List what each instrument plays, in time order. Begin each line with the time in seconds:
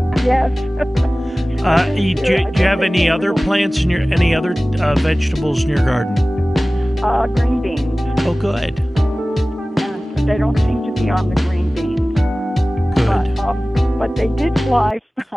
Already playing: tine electric piano G3 B3 D4 F#5, soft synth lead G4
0.16 fingered electric bass B1, snare, closed hi-hat
0.56 fingered electric bass A1, soft synth lead G4, closed hi-hat
0.95 tine electric piano B3 C4 E4 G4, kick, closed hi-hat
1.36 fingered electric bass A1, closed hi-hat
1.58 soft synth lead G4, closed hi-hat
1.76 fingered electric bass G1, snare, closed hi-hat
2.16 fingered electric bass A1, soft synth lead G4, closed hi-hat
2.37 soft synth lead G4, kick
2.55 tine electric piano A3 D#4 G4 D5, kick, closed hi-hat
2.97 soft synth lead D#4, kick, closed hi-hat
3.36 snare, closed hi-hat
3.76 fingered electric bass C2, closed hi-hat
3.97 fingered electric bass C2
4.15 fingered electric bass G1, tine electric piano A3 B3 D4 F#4, kick, closed hi-hat
4.56 fingered electric bass G1, closed hi-hat
4.77 closed hi-hat
4.96 fingered electric bass D2, snare, closed hi-hat
5.36 fingered electric bass G1, soft synth lead E4, closed hi-hat
5.58 kick
5.75 tine electric piano G3 B3 D4 F#5, kick, closed hi-hat
6.16 soft synth lead G4, kick, closed hi-hat
6.38 fingered electric bass E1
6.56 fingered electric bass B1, snare, closed hi-hat
6.97 fingered electric bass A1, soft synth lead G4, closed hi-hat
7.35 tine electric piano B3 C4 E4 G4, kick, closed hi-hat
7.77 fingered electric bass A1, closed hi-hat
7.98 soft synth lead G4, closed hi-hat
8.17 fingered electric bass G1, snare, closed hi-hat
8.57 fingered electric bass A1, closed hi-hat
8.78 kick
8.95 tine electric piano A3 D4 D#4 G4, kick, closed hi-hat
9.18 soft synth lead A4
9.36 kick, closed hi-hat
9.58 soft synth lead G4
9.77 soft synth lead G4, snare, closed hi-hat
10.16 fingered electric bass C2, soft synth lead D4, closed hi-hat
10.37 fingered electric bass C2, soft synth lead D4
10.55 fingered electric bass G1, tine electric piano A3 B3 D4 F#4, kick, closed hi-hat
10.96 fingered electric bass G1, closed hi-hat
11.17 closed hi-hat
11.36 fingered electric bass D2, snare, closed hi-hat
11.76 fingered electric bass G1, soft synth lead E4, closed hi-hat
11.97 kick
12.15 tine electric piano G3 B3 D4 F#5, kick, closed hi-hat
12.56 soft synth lead G4, kick, closed hi-hat
12.77 fingered electric bass E1
12.96 fingered electric bass B1, snare, closed hi-hat
13.36 fingered electric bass A1, soft synth lead G4, closed hi-hat
13.75 tine electric piano B3 C4 E4 G4, kick, closed hi-hat
14.16 fingered electric bass A1, closed hi-hat
14.38 soft synth lead G4, closed hi-hat
14.56 fingered electric bass G1, snare, closed hi-hat